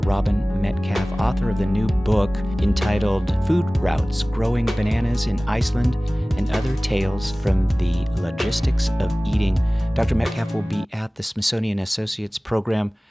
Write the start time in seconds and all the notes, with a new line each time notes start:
Already playing: B3
0.03 F#1 F#3, kick
0.26 F#1 C#4, kick
0.50 G#3
0.73 F#2 C#4
0.96 F#1 F#3, snare, clap
1.19 F#1 C#4, kick
1.43 A3
1.65 G#3
1.89 F#1 F#3, kick
2.12 F#1 C#4, kick
2.36 G#3
2.48 A1
2.59 C#2 C#4, kick
2.82 F#3, snare, clap
2.94 A1
3.05 C#4
3.28 F#2 A3, kick
3.52 G#3
3.75 G#1 G#2, kick, closed hi-hat
3.98 G#1 B3, kick, closed hi-hat
4.21 D#3, closed hi-hat
4.45 B3, closed hi-hat
4.68 G#2, snare, clap, closed hi-hat
4.91 G#1 B3, kick, closed hi-hat
5.14 G#3, closed hi-hat
5.38 D#3, closed hi-hat
5.61 G#1 G#2, kick, closed hi-hat
5.84 G#1 B3, kick, closed hi-hat
6.08 D#3, closed hi-hat
6.20 B2
6.31 G#1 B3, kick, closed hi-hat
6.39 closed hi-hat
6.46 closed hi-hat
6.54 G#2, snare, clap, closed hi-hat
6.62 closed hi-hat
6.66 closed hi-hat
6.70 closed hi-hat
6.77 B3, closed hi-hat
7.01 G#3, closed hi-hat
7.24 D#3, open hi-hat
7.47 A1 A2, kick, closed hi-hat
7.70 A1 C#4, kick, closed hi-hat
7.93 E3, closed hi-hat
8.17 A2 C#4, closed hi-hat
8.40 A1 A2, snare, clap, closed hi-hat
8.63 A1 C#4, kick, closed hi-hat
8.86 A3, closed hi-hat
9.09 E3, closed hi-hat
9.33 A1 A2, kick, closed hi-hat
9.56 A1 C#4, kick, closed hi-hat
9.80 E3, closed hi-hat
9.92 C#2
10.02 E2 C#4, kick, closed hi-hat
10.26 A2, snare, clap, closed hi-hat
10.38 closed hi-hat
10.49 C#4, closed hi-hat
10.72 A3, closed hi-hat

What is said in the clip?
Robyn Metcalfe, author of the new book entitled Food Routes Growing Bananas in Iceland and Other Tales from the Logistics of Eating. Dr. Metcalfe will be at the Smithsonian Associates program